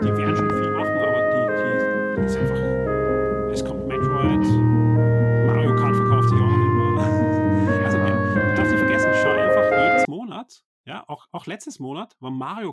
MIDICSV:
0, 0, Header, 1, 3, 480
1, 0, Start_track
1, 0, Key_signature, -4, "major"
1, 0, Tempo, 772201
1, 10, Time_signature, 3, 2, 24, 8
1, 490, Tempo, 689655
1, 2890, Tempo, 723764
1, 3370, Tempo, 669643
1, 4810, Tempo, 686499
1, 6965, End_track
2, 0, Start_track
2, 0, Title_t, "Clarinet"
2, 0, Program_c, 0, 71
2, 13, Note_on_c, 0, 68, 69
2, 493, Note_on_c, 0, 75, 77
2, 503, Note_off_c, 0, 68, 0
2, 976, Note_on_c, 0, 72, 70
2, 987, Note_off_c, 0, 75, 0
2, 1446, Note_off_c, 0, 72, 0
2, 1450, Note_on_c, 0, 70, 75
2, 1938, Note_on_c, 0, 68, 65
2, 1948, Note_off_c, 0, 70, 0
2, 2417, Note_off_c, 0, 68, 0
2, 2659, Note_on_c, 0, 67, 67
2, 2894, Note_on_c, 0, 63, 74
2, 2904, Note_off_c, 0, 67, 0
2, 3377, Note_on_c, 0, 70, 80
2, 3388, Note_off_c, 0, 63, 0
2, 3873, Note_on_c, 0, 67, 77
2, 3883, Note_off_c, 0, 70, 0
2, 4332, Note_off_c, 0, 67, 0
2, 4336, Note_on_c, 0, 65, 84
2, 4810, Note_on_c, 0, 63, 87
2, 4820, Note_off_c, 0, 65, 0
2, 5306, Note_on_c, 0, 73, 100
2, 5317, Note_off_c, 0, 63, 0
2, 5782, Note_on_c, 0, 72, 84
2, 5793, Note_off_c, 0, 73, 0
2, 6492, Note_on_c, 0, 75, 100
2, 6503, Note_off_c, 0, 72, 0
2, 6725, Note_off_c, 0, 75, 0
2, 6729, Note_on_c, 0, 77, 106
2, 6965, Note_off_c, 0, 77, 0
2, 6965, End_track
3, 0, Start_track
3, 0, Title_t, "Grand piano"
3, 0, Program_c, 1, 0
3, 0, Control_c, 1, 64, 127
3, 6, Note_on_c, 1, 32, 43
3, 14, Note_on_c, 1, 44, 45
3, 23, Control_c, 1, 64, 0
3, 135, Control_c, 1, 64, 127
3, 167, Note_on_c, 1, 51, 34
3, 329, Note_on_c, 1, 60, 35
3, 427, Note_off_c, 1, 51, 0
3, 486, Note_on_c, 1, 63, 38
3, 590, Note_off_c, 1, 60, 0
3, 652, Note_on_c, 1, 68, 38
3, 754, Note_off_c, 1, 63, 0
3, 814, Note_on_c, 1, 63, 38
3, 912, Note_off_c, 1, 68, 0
3, 974, Note_on_c, 1, 68, 37
3, 1071, Note_off_c, 1, 63, 0
3, 1136, Note_on_c, 1, 60, 33
3, 1230, Note_off_c, 1, 68, 0
3, 1293, Note_on_c, 1, 56, 35
3, 1390, Note_off_c, 1, 60, 0
3, 1424, Note_off_c, 1, 32, 0
3, 1429, Note_off_c, 1, 44, 0
3, 1451, Note_on_c, 1, 36, 48
3, 1453, Note_off_c, 1, 56, 0
3, 1466, Control_c, 1, 64, 0
3, 1565, Control_c, 1, 64, 127
3, 1613, Note_on_c, 1, 48, 32
3, 1770, Note_on_c, 1, 60, 37
3, 1869, Note_off_c, 1, 48, 0
3, 1927, Note_on_c, 1, 63, 42
3, 2029, Note_off_c, 1, 60, 0
3, 2087, Note_on_c, 1, 60, 37
3, 2187, Note_off_c, 1, 63, 0
3, 2245, Note_on_c, 1, 56, 39
3, 2347, Note_off_c, 1, 60, 0
3, 2410, Note_on_c, 1, 60, 40
3, 2506, Note_off_c, 1, 56, 0
3, 2566, Note_on_c, 1, 56, 36
3, 2666, Note_off_c, 1, 60, 0
3, 2726, Note_on_c, 1, 48, 38
3, 2823, Note_off_c, 1, 56, 0
3, 2861, Note_off_c, 1, 36, 0
3, 2883, Note_on_c, 1, 27, 44
3, 2888, Note_off_c, 1, 48, 0
3, 2889, Note_on_c, 1, 39, 48
3, 2900, Control_c, 1, 64, 0
3, 2993, Control_c, 1, 64, 127
3, 3046, Note_on_c, 1, 46, 36
3, 3210, Note_on_c, 1, 58, 41
3, 3307, Note_off_c, 1, 46, 0
3, 3368, Note_on_c, 1, 63, 44
3, 3474, Note_off_c, 1, 58, 0
3, 3540, Note_on_c, 1, 58, 39
3, 3639, Note_off_c, 1, 63, 0
3, 3709, Note_on_c, 1, 55, 41
3, 3802, Note_off_c, 1, 58, 0
3, 3869, Note_on_c, 1, 58, 43
3, 3964, Note_off_c, 1, 55, 0
3, 4029, Note_on_c, 1, 55, 40
3, 4121, Note_off_c, 1, 58, 0
3, 4180, Note_on_c, 1, 46, 40
3, 4277, Note_off_c, 1, 55, 0
3, 4305, Note_off_c, 1, 27, 0
3, 4308, Note_off_c, 1, 39, 0
3, 4335, Note_on_c, 1, 31, 54
3, 4337, Note_off_c, 1, 46, 0
3, 4350, Control_c, 1, 64, 0
3, 4447, Control_c, 1, 64, 127
3, 4490, Note_on_c, 1, 43, 38
3, 4648, Note_on_c, 1, 58, 42
3, 4744, Note_off_c, 1, 43, 0
3, 4810, Note_on_c, 1, 63, 50
3, 4905, Note_off_c, 1, 58, 0
3, 4969, Note_on_c, 1, 58, 47
3, 5072, Note_off_c, 1, 63, 0
3, 5137, Note_on_c, 1, 43, 46
3, 5237, Note_off_c, 1, 58, 0
3, 5304, Note_on_c, 1, 58, 50
3, 5400, Note_off_c, 1, 43, 0
3, 5465, Note_on_c, 1, 43, 44
3, 5560, Note_off_c, 1, 58, 0
3, 5620, Note_on_c, 1, 58, 41
3, 5717, Note_off_c, 1, 43, 0
3, 5750, Note_off_c, 1, 31, 0
3, 5774, Note_on_c, 1, 32, 57
3, 5778, Note_off_c, 1, 58, 0
3, 5789, Control_c, 1, 64, 0
3, 5892, Control_c, 1, 64, 127
3, 5935, Note_on_c, 1, 39, 42
3, 6094, Note_on_c, 1, 60, 45
3, 6188, Note_off_c, 1, 39, 0
3, 6248, Note_on_c, 1, 63, 54
3, 6347, Note_off_c, 1, 60, 0
3, 6407, Note_on_c, 1, 68, 54
3, 6504, Note_off_c, 1, 63, 0
3, 6566, Note_on_c, 1, 72, 55
3, 6664, Note_off_c, 1, 68, 0
3, 6730, Note_on_c, 1, 68, 57
3, 6824, Note_off_c, 1, 72, 0
3, 6896, Note_on_c, 1, 60, 50
3, 6965, Note_off_c, 1, 32, 0
3, 6965, Note_off_c, 1, 60, 0
3, 6965, Note_off_c, 1, 68, 0
3, 6965, End_track
0, 0, End_of_file